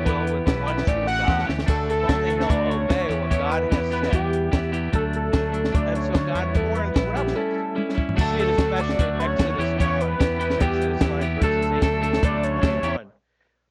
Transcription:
<<
  \new Staff \with { instrumentName = "Analog synth lead" } { \time 4/4 \key d \major \tempo 4 = 148 b'4 b'4 d''8 fis''4 r8 | a'8 a'4. d''8 cis''4. | cis''8 b'4 b'8 g'4. r8 | a'8 a'4. d''8 cis''4. |
a'8 b'4 g'8 a'4. r8 | a'8 a'4 d''4 cis''4. | cis''8 b'4 b'8 g'4. r8 | a'8 a'4. d''8 cis''4. | }
  \new Staff \with { instrumentName = "Overdriven electric guitar" } { \time 4/4 \key d \major <e b e' g'>4 <e b e' g'>8 <e b e' g'>8 <e a cis' g'>4 <e a cis' g'>8 <e a cis' g'>8 | <a d' fis'>4 <a d' fis'>8 <a d' fis'>8 <a d' fis'>4 <a d' fis'>8 <e b e' g'>8 | <e b e' g'>4 <e b e' g'>8 <e b e' g'>8 <e b e' g'>4 <e b e' g'>8 <e b e' g'>8 | <fis a d'>4 <fis a d'>8 <fis a d'>8 <fis a d'>4 <fis a d'>8 <g b e'>8 |
<g b e'>4 <g b e'>8 <g b e'>8 <g cis' e'>4 <g cis' e'>8 <g cis' e'>8 | <fis a d' fis'>4 <fis a d' fis'>8 <fis a d' fis'>8 <fis a d' fis'>4 <fis a d' fis'>8 <e b e' g'>8 | <e b e' g'>4 <e b e' g'>8 <e b e' g'>8 <e b e' g'>4 <e b e' g'>8 <e b e' g'>8 | <fis a d' a'>4 <fis a d' a'>8 <fis a d' a'>8 <fis a d' a'>4 <fis a d' a'>8 <e b e' g'>8 | }
  \new Staff \with { instrumentName = "Fingered electric bass" } { \clef bass \time 4/4 \key d \major e,4 b,,4 a,,4 e,8 d,8 | d,4 d,4 d,4 d,8 e,8~ | e,4 e,4 e,4 e,4 | d,4 d,4 d,4 d8 e,8~ |
e,4 bes,,4 r2 | d,4 d,4 d,4 ees,8 e,8~ | e,4 e,4 e,4 e,4 | d,4 d,4 d,4 d,8 e,8 | }
  \new DrumStaff \with { instrumentName = "Drums" } \drummode { \time 4/4 <hh bd>8 hh8 <hh bd sn>8 hh16 sn16 <hh bd>8 hh8 <bd sn>16 sn16 sn16 sn16 | <cymc hh bd>8 hh8 <hh bd sn>8 hh16 sn16 <hh bd>8 hh8 <hh bd sn>8 hh8 | <hh bd>8 hh8 <hh bd sn>8 hh16 sn16 <hh bd>8 hh8 <hh bd sn>8 hh8 | <hh bd>8 hh8 <hh bd sn>8 hh16 sn16 <hh bd>8 hh8 <hh bd sn>8 hh8 |
<hh bd>8 hh8 <hh bd sn>8 hh16 sn16 r4 tommh16 sn16 bd16 tomfh16 | <cymc bd>8 hh8 <hh bd sn>8 hh16 sn16 <hh bd>8 hh8 <hh bd sn>8 hh8 | <hh bd>8 hh8 <hh bd sn>8 hh16 sn16 <hh bd>8 hh8 <hh bd sn>8 hh8 | <hh bd>8 hh8 <hh bd sn>8 hh16 sn16 <hh bd>8 hh8 <hh bd sn>8 hh8 | }
>>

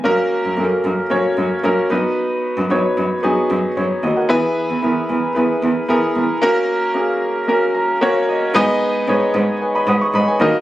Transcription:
<<
  \new Staff \with { instrumentName = "Grand piano" } { \time 4/4 \key gis \minor \tempo 4 = 113 << { r1 | r2. cis''8 <fis' dis''>16 <ais' fis''>16~ | <ais' fis''>16 r2. r8. | r2 r8 ais''8 fis''8 dis''8 |
r2 <b' gis''>16 <dis'' b''>16 <fis'' dis'''>16 cis'''16 <dis'' b''>16 <b' gis''>8 r16 | } \\ { <ais cis' fis' ais'>4 <ais cis' fis' a' ais'>4 <ais cis' fis' cis''>4 <ais cis' fis' ais'>8 <b dis' fis' b'>8~ | <b dis' fis' b'>8. r16 <b dis' fis' cis''>4 <b dis' fis' gis'>4 r4 | <b e' gis' b'>4 <b e' gis' ais'>4 <b e' gis' b'>4 <b e' gis' ais'>4 | <ais cis' fis' ais'>4 <ais cis' fis' gis'>4 <ais cis' fis' ais'>4 <ais cis' fis' cis''>4 |
<b dis' gis' b' dis''>4 <b dis' gis' b' cis''>4 r4. <ais dis' fis' ais' dis''>8 | } >> }
  \new Staff \with { instrumentName = "Grand piano" } { \clef bass \time 4/4 \key gis \minor r1 | r1 | e4. r2 r8 | r1 |
gis,4. r2 dis8 | }
  \new Staff \with { instrumentName = "Cello" } { \clef bass \time 4/4 \key gis \minor fis,8 r16 fis,16 fis,8 fis,8 fis,8 fis,8 fis,8 fis,8~ | fis,8 r16 fis,16 fis,8 fis,8 fis,8 fis,8 fis,8 dis,8 | e,8 r16 e,16 e,8 e,8 e,8 e,8 e,8 e,8 | r1 |
gis,4 gis,8 gis,8. r16 gis,8 gis,8 dis,8 | }
>>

